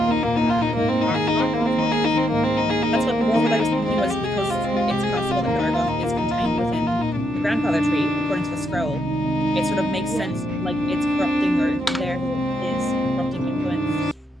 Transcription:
0.00 0.71 D#2 medium
0.00 0.24 A#2 medium
0.00 0.08 A#3 medium
0.00 0.72 A#3 medium
0.00 3.85 A#3 medium
0.00 0.12 F4 medium
0.00 0.75 F4 medium
0.00 0.77 F4 medium
0.00 0.75 A#4 medium
0.00 0.17 D#5 medium
0.08 0.34 A#3 medium
0.08 0.24 D#4 medium
0.23 0.51 A#2 medium
0.23 0.37 A#3 medium
0.36 0.51 D#4 medium
0.42 0.68 A#3 medium
0.49 0.63 F4 medium
0.59 0.75 A#2 medium
0.59 0.74 D#4 medium
0.75 2.26 G#2 medium
0.75 3.81 A#3 medium
0.75 0.90 A#3 medium
0.75 3.85 G#4 medium
0.75 5.46 C5 medium
0.88 1.02 C4 medium
0.93 1.20 A#3 medium
1.01 1.15 D#4 medium
1.09 1.37 D#3 medium
1.14 1.29 G#4 medium
1.26 1.41 D#4 medium
1.26 1.54 G#4 medium
1.39 1.54 C4 medium
1.39 1.71 C5 medium
1.53 1.67 A#3 medium
1.60 1.88 A#3 medium
1.66 1.79 C4 medium
1.77 2.05 D#3 medium
1.77 1.93 D#4 medium
1.91 2.06 G#4 medium
1.96 2.23 A#3 medium
2.04 2.18 D#4 medium
2.13 2.41 D#3 medium
2.13 2.30 C4 medium
2.30 3.82 G#2 medium
2.30 2.44 A#3 medium
2.43 2.58 C4 medium
2.49 2.76 A#3 medium
2.57 2.71 D#4 medium
2.67 2.93 D#3 medium
2.67 2.84 G#4 medium
2.82 2.96 D#4 medium
2.82 3.10 G#4 medium
2.95 3.10 C4 medium
3.00 3.27 C5 medium
3.08 3.22 A#3 medium
3.18 3.44 A#3 medium
3.18 3.35 C4 medium
3.33 3.62 D#3 medium
3.33 3.48 D#4 medium
3.46 3.61 G#4 medium
3.52 3.79 A#3 medium
3.59 3.73 D#4 medium
3.70 3.86 D#3 medium
3.70 3.84 C4 medium
3.85 5.42 F2 medium
3.85 5.46 G#3 medium
3.85 5.43 G#3 medium
3.85 3.99 C4 medium
3.85 5.46 G4 medium
3.98 4.11 F4 medium
4.02 4.30 G#3 medium
4.10 4.25 G4 medium
4.20 4.48 C3 soft
4.20 4.39 G#4 medium
4.36 4.65 G4 medium
4.36 4.51 G4 medium
4.50 4.65 F4 medium
4.54 4.83 C5 medium
4.64 4.78 C4 medium
4.73 5.01 G#3 medium
4.73 4.91 F4 medium
4.89 5.20 C3 soft
4.89 5.05 G4 medium
5.03 5.18 G#4 medium
5.09 5.38 G#3 soft
5.16 5.32 G4 medium
5.29 5.46 C3 soft
5.29 5.44 F4 medium
5.44 7.11 D#2 medium
5.44 5.60 A#3 medium
5.44 6.91 A#3 medium
5.44 7.15 A#3 medium
5.44 7.15 F4 medium
5.44 7.15 A#4 medium
5.59 5.75 D#4 soft
5.66 5.95 A#3 soft
5.73 5.89 F4 medium
5.86 6.15 A#2 soft
5.86 6.04 D#4 soft
6.03 6.18 A#3 medium
6.03 6.33 F4 soft
6.17 6.32 D#4 soft
6.24 6.53 D#5 soft
6.31 6.46 F4 soft
6.42 6.71 A#3 soft
6.42 6.59 D#4 soft
6.58 6.89 A#2 soft
6.58 6.74 A#3 medium
6.73 6.88 D#4 soft
6.80 7.08 A#3 soft
6.86 7.03 F4 soft
6.99 7.16 A#2 soft
6.99 7.14 D#4 soft
7.14 8.69 C2 medium
7.14 10.25 D#3 medium
7.14 8.68 D#3 medium
7.14 8.68 G3 medium
7.14 8.69 D4 medium
7.14 8.68 D5 medium
7.34 7.61 G2 soft
7.52 7.79 D#4 soft
7.68 7.96 G2 soft
7.85 8.13 D#4 soft
8.03 8.20 D4 soft
8.19 8.47 D#4 soft
8.38 8.65 G2 soft
8.55 8.72 D#4 soft
8.71 10.25 C2 soft
8.71 10.29 G#3 medium
8.71 10.26 G#3 medium
8.71 10.25 D#4 medium
8.71 13.35 C5 medium
8.88 9.17 C3 soft
9.06 9.35 D#4 soft
9.24 9.53 C3 soft
9.41 9.70 D#4 soft
9.60 9.77 D4 soft
9.78 10.05 D#4 soft
9.96 10.23 C3 soft
10.13 10.29 D#4 soft
10.27 11.80 A#1 soft
10.27 11.83 A#3 medium
10.27 11.80 C4 medium
10.27 11.83 D4 medium
10.27 11.80 D4 medium
10.46 10.73 F2 soft
10.64 10.91 D4 soft
10.82 11.09 F2 soft
10.99 11.26 D4 soft
11.15 11.32 C4 soft
11.32 11.60 D4 soft
11.51 11.78 F2 soft
11.69 11.85 D4 soft
11.84 13.33 F2 medium
11.84 13.36 G#3 medium
11.84 13.32 G#3 medium
11.84 13.32 C4 medium
11.84 13.36 F4 medium
12.03 12.29 C3 soft
12.20 12.46 C4 soft
12.36 12.62 C3 soft
12.52 12.79 C4 soft
12.71 12.86 A#3 soft
12.87 13.13 C4 soft
13.04 13.30 C3 soft
13.21 13.37 C4 soft
13.36 14.11 C2 medium
13.36 14.11 D#3 medium
13.36 14.11 G3 medium
13.36 14.11 D4 medium
13.36 14.11 D5 medium
13.55 13.81 G2 soft
13.71 13.97 D#4 soft
13.88 14.11 G2 soft
14.05 14.11 D#4 soft

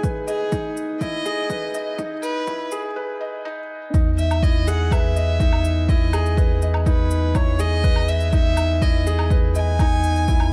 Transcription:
0.00 0.52 D#4 medium
0.00 1.01 E4 medium
0.00 1.26 G#4 loud
0.00 0.03 B4 medium
0.00 0.27 B4 medium
0.00 0.27 D#5 medium
0.00 kick loud
0.00 shaker soft
0.27 0.73 G#4 loud
0.27 0.51 D#5 medium
0.27 shaker medium
0.52 0.66 D#4 loud
0.52 kick loud
0.52 shaker soft
0.77 shaker medium
1.00 1.24 E4 medium
1.00 1.94 D#5 loud
1.00 kick loud
1.00 shaker soft
1.26 1.39 G#4 loud
1.26 shaker medium
1.50 1.73 B4 medium
1.50 kick loud
1.50 shaker soft
1.74 1.98 D#5 medium
1.74 shaker medium
1.98 2.12 D#4 loud
1.98 kick loud
1.98 shaker soft
2.23 2.68 B4 loud
2.23 shaker medium
2.47 2.71 E4 medium
2.47 kick loud
2.47 shaker soft
2.71 2.86 G#4 medium
2.71 shaker medium
2.96 3.19 B4 medium
3.21 3.44 D#5 medium
3.45 3.59 D#4 loud
3.94 10.52 E2 medium
3.94 4.08 D#4 loud
3.94 kick loud
3.94 shaker soft
4.18 4.44 E5 loud
4.18 shaker medium
4.31 low woodblock medium
4.31 shaker soft
4.43 4.66 E4 medium
4.43 4.69 D#5 loud
4.43 kick loud
4.43 shaker soft
4.67 4.81 G#4 loud
4.67 4.93 F#5 medium
4.67 shaker medium
4.91 5.15 B4 medium
4.91 5.90 E5 loud
4.91 kick loud
4.91 low woodblock medium
4.91 shaker soft
5.16 5.39 D#5 medium
5.16 shaker medium
5.40 5.54 D#4 medium
5.40 kick loud
5.40 shaker soft
5.53 low woodblock medium
5.65 shaker medium
5.89 6.12 E4 medium
5.89 6.62 D#5 medium
5.89 kick loud
5.89 shaker soft
6.13 6.27 G#4 loud
6.13 low woodblock medium
6.13 shaker medium
6.26 shaker soft
6.37 6.61 B4 medium
6.37 kick loud
6.37 shaker soft
6.62 6.85 D#5 medium
6.62 shaker medium
6.74 low woodblock medium
6.86 7.00 D#4 loud
6.86 7.37 B4 medium
6.86 kick loud
6.86 shaker soft
7.11 shaker medium
7.35 7.58 E4 medium
7.35 7.62 C#5 loud
7.35 kick loud
7.35 low woodblock medium
7.35 shaker soft
7.59 7.73 G#4 loud
7.59 8.11 D#5 loud
7.59 shaker medium
7.84 8.07 B4 medium
7.84 kick loud
7.84 shaker soft
7.96 low woodblock medium
8.08 8.32 D#5 medium
8.08 8.33 E5 loud
8.08 shaker medium
8.20 shaker soft
8.33 8.47 D#4 loud
8.33 8.84 E5 loud
8.33 kick loud
8.33 shaker soft
8.57 low woodblock medium
8.57 shaker medium
8.82 9.05 E4 medium
8.82 9.31 D#5 loud
8.82 kick loud
8.82 shaker soft
9.07 9.20 G#4 loud
9.07 shaker medium
9.19 low woodblock medium
9.30 9.54 B4 medium
9.30 kick loud
9.30 shaker soft
9.55 9.79 D#5 medium
9.55 10.52 G#5 loud
9.55 shaker medium
9.79 9.94 D#4 loud
9.79 kick loud
9.79 low woodblock medium
9.79 shaker soft
10.03 shaker medium
10.16 shaker soft
10.28 10.52 E4 medium
10.28 kick loud
10.28 shaker soft
10.40 low woodblock medium

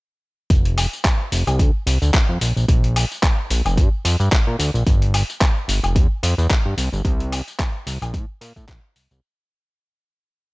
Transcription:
0.50 0.87 F1 medium
0.50 kick loud
0.50 closed hi-hat medium
0.50 tambourine soft
0.65 closed hi-hat medium
0.78 open hi-hat loud
0.78 tambourine medium
0.78 high woodblock medium
0.93 tambourine soft
1.05 kick loud
1.05 clap loud
1.05 closed hi-hat medium
1.05 tambourine soft
1.32 1.44 F1 medium
1.32 open hi-hat loud
1.32 tambourine medium
1.47 1.61 C2 medium
1.47 closed hi-hat medium
1.47 tambourine soft
1.47 high woodblock medium
1.59 1.71 D2 medium
1.59 kick loud
1.59 closed hi-hat medium
1.59 tambourine soft
1.87 1.98 C2 loud
1.87 open hi-hat loud
1.87 tambourine medium
2.02 2.11 D2 loud
2.02 closed hi-hat soft
2.02 tambourine soft
2.14 kick loud
2.14 clap loud
2.14 closed hi-hat medium
2.14 tambourine soft
2.29 2.38 F2 medium
2.41 2.53 A#1 medium
2.41 open hi-hat loud
2.41 tambourine medium
2.57 2.66 A#1 medium
2.57 tambourine soft
2.69 3.05 A#1 loud
2.69 kick loud
2.69 closed hi-hat medium
2.69 tambourine soft
2.84 closed hi-hat soft
2.96 open hi-hat loud
2.96 tambourine medium
2.96 high woodblock medium
3.12 tambourine soft
3.23 kick loud
3.23 clap loud
3.23 closed hi-hat medium
3.23 tambourine soft
3.50 3.62 A#1 medium
3.50 open hi-hat loud
3.50 tambourine medium
3.65 3.79 F1 medium
3.65 closed hi-hat medium
3.65 tambourine soft
3.65 high woodblock medium
3.77 3.89 G2 medium
3.77 kick loud
3.77 closed hi-hat medium
3.77 tambourine soft
4.05 4.16 F2 loud
4.05 open hi-hat loud
4.05 tambourine medium
4.20 4.29 G2 loud
4.20 closed hi-hat soft
4.20 tambourine soft
4.32 kick loud
4.32 clap loud
4.32 closed hi-hat medium
4.32 tambourine soft
4.47 4.56 A#2 medium
4.59 4.71 D2 medium
4.59 open hi-hat loud
4.59 tambourine medium
4.74 4.84 A#1 medium
4.74 tambourine soft
4.87 5.23 G1 loud
4.87 kick loud
4.87 closed hi-hat medium
4.87 tambourine soft
5.02 closed hi-hat medium
5.14 open hi-hat loud
5.14 tambourine medium
5.14 high woodblock medium
5.30 tambourine soft
5.41 kick loud
5.41 clap loud
5.41 closed hi-hat medium
5.41 tambourine soft
5.68 5.80 G1 medium
5.68 open hi-hat loud
5.68 tambourine medium
5.84 5.97 F1 medium
5.84 closed hi-hat medium
5.84 tambourine soft
5.84 high woodblock medium
5.96 6.07 E2 medium
5.96 kick loud
5.96 closed hi-hat medium
5.96 tambourine soft
6.23 6.35 F2 loud
6.23 open hi-hat loud
6.23 tambourine medium
6.38 6.47 E2 loud
6.38 closed hi-hat soft
6.38 tambourine soft
6.50 kick loud
6.50 clap loud
6.50 closed hi-hat medium
6.50 tambourine soft
6.66 6.75 G2 medium
6.78 6.89 C2 medium
6.78 open hi-hat loud
6.78 tambourine medium
6.93 7.02 G1 medium
6.93 tambourine soft
7.05 7.42 C2 loud
7.05 kick loud
7.05 closed hi-hat medium
7.05 tambourine soft
7.20 closed hi-hat soft
7.32 open hi-hat loud
7.32 tambourine medium
7.32 high woodblock medium
7.48 closed hi-hat soft
7.48 tambourine soft
7.59 kick loud
7.59 clap loud
7.59 closed hi-hat medium
7.59 tambourine soft
7.87 7.98 C2 medium
7.87 open hi-hat loud
7.87 tambourine medium
8.02 8.15 A#1 medium
8.02 closed hi-hat medium
8.02 tambourine soft
8.02 high woodblock medium
8.14 8.25 A2 medium
8.14 kick loud
8.14 closed hi-hat medium
8.14 tambourine soft
8.41 8.53 A#2 medium
8.41 open hi-hat loud
8.41 tambourine medium
8.56 8.65 A2 loud
8.56 kick medium
8.56 tambourine soft
8.68 8.80 A#1 medium
8.68 kick loud
8.68 clap loud
8.68 closed hi-hat medium
8.68 tambourine soft
8.96 9.08 C2 soft
8.96 open hi-hat loud
8.96 tambourine medium
9.11 9.20 C2 medium
9.11 closed hi-hat soft
9.11 tambourine soft

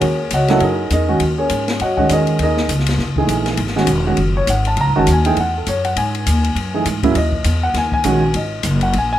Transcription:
0.00 0.30 D#2 medium
0.00 0.30 G#4 medium
0.00 0.30 A#4 medium
0.00 0.29 C#5 medium
0.00 ride medium
0.30 0.60 C#2 medium
0.30 0.50 D#5 medium
0.30 0.50 F#5 medium
0.30 hi-hat pedal medium
0.30 ride medium
0.35 0.50 F#4 medium
0.35 0.50 C#5 medium
0.48 0.60 F#3 medium
0.48 0.60 A#3 medium
0.48 0.60 E4 medium
0.48 0.62 F#4 medium
0.48 0.61 A4 medium
0.48 0.62 C#5 medium
0.48 0.61 D#5 medium
0.48 0.62 F#5 medium
0.48 snare soft
0.48 ride soft
0.60 0.90 F#2 medium
0.60 0.90 D#4 medium
0.60 0.90 G#4 medium
0.60 0.90 A#4 medium
0.60 0.90 D#5 medium
0.60 ride medium
0.90 1.19 E2 medium
0.90 1.20 D#4 medium
0.90 1.20 G#4 medium
0.90 1.20 A#4 medium
0.90 1.20 D#5 medium
0.90 hi-hat pedal medium
0.90 ride medium
1.09 1.20 D#3 medium
1.09 1.20 G#3 medium
1.09 1.20 C#4 medium
1.09 1.20 F#4 medium
1.20 1.49 D#2 medium
1.20 ride medium
1.38 1.77 C#4 medium
1.38 1.77 G#4 medium
1.38 1.78 A#4 medium
1.38 1.77 C#5 medium
1.50 1.79 G#2 medium
1.50 hi-hat pedal medium
1.50 ride medium
1.68 snare medium
1.68 ride soft
1.80 2.09 F#2 medium
1.80 1.97 F#4 medium
1.80 1.96 C#5 medium
1.80 1.96 D#5 medium
1.80 1.96 F#5 medium
1.80 ride medium
1.97 2.38 D#3 medium
1.97 2.38 G#3 medium
1.97 2.38 C#4 medium
1.97 2.10 F#4 medium
1.97 2.09 C#5 medium
1.97 2.10 D#5 medium
1.97 2.09 F#5 medium
1.97 kick soft
2.07 2.39 E2 medium
2.07 2.10 D5 soft
2.07 hi-hat pedal soft
2.07 ride medium
2.12 2.39 D#4 medium
2.12 2.39 G#4 medium
2.12 2.39 A#4 medium
2.12 2.39 D#5 medium
2.27 ride soft
2.39 2.68 D#2 medium
2.39 2.69 D#4 medium
2.39 2.69 A#4 medium
2.39 ride medium
2.43 2.69 G#4 medium
2.43 2.69 D#5 medium
2.57 snare soft
2.68 2.98 C#2 medium
2.68 hi-hat pedal medium
2.68 ride medium
2.79 snare soft
2.86 snare soft
2.86 ride medium
2.98 3.27 F#1 medium
2.98 snare soft
3.16 3.57 E3 medium
3.16 3.57 A3 medium
3.16 3.57 D#4 medium
3.16 3.57 G#4 medium
3.16 kick medium
3.27 3.57 A#1 medium
3.27 hi-hat pedal soft
3.27 ride medium
3.46 snare soft
3.46 ride soft
3.57 3.86 G#1 medium
3.57 ride medium
3.67 snare soft
3.76 3.87 D#3 medium
3.76 3.87 G#3 medium
3.76 3.87 C#4 medium
3.76 3.87 F#4 medium
3.76 snare soft
3.87 4.16 E1 medium
3.87 hi-hat pedal medium
3.87 ride medium
4.06 4.17 D#3 medium
4.06 4.17 G#3 medium
4.06 4.17 C#4 medium
4.06 4.17 F#4 medium
4.17 4.47 F#1 medium
4.17 ride medium
4.37 4.48 C#5 medium
4.47 4.76 G#1 medium
4.47 4.66 F#5 medium
4.47 hi-hat pedal medium
4.47 ride medium
4.65 4.78 A5 medium
4.65 ride soft
4.77 4.89 C#2 medium
4.77 ride medium
4.81 4.96 A#5 loud
4.87 4.97 G#1 medium
4.96 5.07 F#1 medium
4.96 5.06 D#3 medium
4.96 5.06 G#3 medium
4.96 5.06 C#4 medium
4.96 5.06 F#4 medium
4.96 5.09 A5 medium
5.07 5.36 D#2 medium
5.07 hi-hat pedal medium
5.07 ride medium
5.13 5.27 G#5 medium
5.25 5.36 E3 medium
5.25 5.36 A3 medium
5.25 5.36 D#4 medium
5.25 5.37 G#4 medium
5.25 5.37 G5 medium
5.25 ride medium
5.37 5.66 E2 medium
5.37 5.56 F#5 medium
5.37 ride medium
5.57 5.67 A4 medium
5.66 5.96 F#2 medium
5.66 5.85 C#5 medium
5.66 hi-hat pedal soft
5.66 ride medium
5.85 5.96 F#5 medium
5.85 ride soft
5.96 6.25 G#2 medium
5.96 6.82 G#5 medium
5.96 ride medium
6.15 ride soft
6.26 6.55 D#2 medium
6.26 hi-hat pedal medium
6.26 ride medium
6.44 ride soft
6.55 6.84 F#2 medium
6.55 ride medium
6.74 6.85 E3 medium
6.74 6.85 A3 medium
6.74 6.85 D#4 medium
6.74 6.85 G#4 medium
6.85 7.14 G#2 medium
6.85 hi-hat pedal medium
6.85 ride medium
7.03 7.14 C#3 medium
7.03 7.14 F#3 medium
7.03 7.14 A#3 medium
7.03 7.14 E4 medium
7.03 kick medium
7.03 ride soft
7.15 7.44 D#2 medium
7.15 7.60 D#5 medium
7.15 ride medium
7.32 kick soft
7.44 7.73 E2 medium
7.44 hi-hat pedal medium
7.44 ride medium
7.63 7.75 F#5 medium
7.74 8.03 D#2 medium
7.74 7.92 G#5 medium
7.74 snare soft
7.74 ride medium
7.92 8.32 G#5 medium
7.92 kick medium
8.04 8.33 A#1 medium
8.04 8.21 D#3 medium
8.04 8.21 G#3 medium
8.04 8.21 C#4 medium
8.04 8.21 F#4 medium
8.04 hi-hat pedal medium
8.04 ride medium
8.34 8.63 G#1 medium
8.34 8.79 D#5 medium
8.34 ride medium
8.63 8.92 F#1 medium
8.63 hi-hat pedal medium
8.63 ride medium
8.81 8.94 F#5 medium
8.81 ride soft
8.93 9.18 A#1 medium
8.93 ride medium
8.98 9.11 G#5 medium
9.13 9.18 G#5 medium

